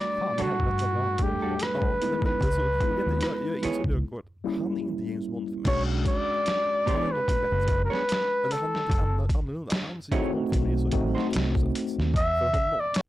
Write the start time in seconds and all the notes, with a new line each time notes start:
Already playing: G3 A3 D4 F#4 D5
0.38 G3 D4 F#4 A4, muted fingered electric bass stroke, closed hi-hat
0.60 G2, kick
0.79 closed hi-hat
1.18 E2 G3 A3 D4 G#4, kick, closed hi-hat
1.23 G4
1.28 A4
1.42 G3 D4 F#4 A4
1.59 B4, cross-stick, closed hi-hat
1.82 kick
2.01 G#3 B3 D#4 E4, closed hi-hat
2.22 B4, kick, cross-stick
2.41 C#2, kick, closed hi-hat
2.80 G#3 B3 D#4 E4, kick, closed hi-hat
3.06 D#2
3.21 muted hollow-body jazz guitar stroke, cross-stick, closed hi-hat
3.63 B3 E4 G#4 C#5, muted fingered electric bass stroke, closed hi-hat
3.84 C#2, kick
4.44 G3 A#3 C#4 E4
5.65 B1 G#3 C#4 D4 F#4 C#5, kick, closed hi-hat, crash
6.05 D5, kick, closed hi-hat
6.46 muted hollow-body jazz guitar stroke, snare, closed hi-hat
6.86 B3 D4 G#4 C#5, kick, closed hi-hat
7.12 B4
7.28 muted fingered electric bass stroke, kick, closed hi-hat
7.52 F#1
7.68 kick, closed hi-hat
7.85 A#4
7.90 B3 D4 G#4 B4 C#5, snare
8.09 snare, closed hi-hat
8.51 A4, closed hi-hat
8.75 snare
8.90 F#1, kick, closed hi-hat
9.29 kick, closed hi-hat
9.70 muted hollow-body jazz guitar stroke, snare, closed hi-hat
10.11 A3 C4 D#4 E4 F#4 G#4 C#5, kick, closed hi-hat
10.52 B1, kick, closed hi-hat
10.91 A1 A3 C4 D#4 F#4, kick, closed hi-hat
11.15 A3 D#4 F#4 C5, snare
11.33 C2, snare, closed hi-hat
11.55 kick
11.75 closed hi-hat
11.99 D#2, snare
12.14 E2 E5, kick, closed hi-hat
12.54 kick, closed hi-hat
12.80 D5
12.94 C#5, muted hollow-body jazz guitar stroke, snare, closed hi-hat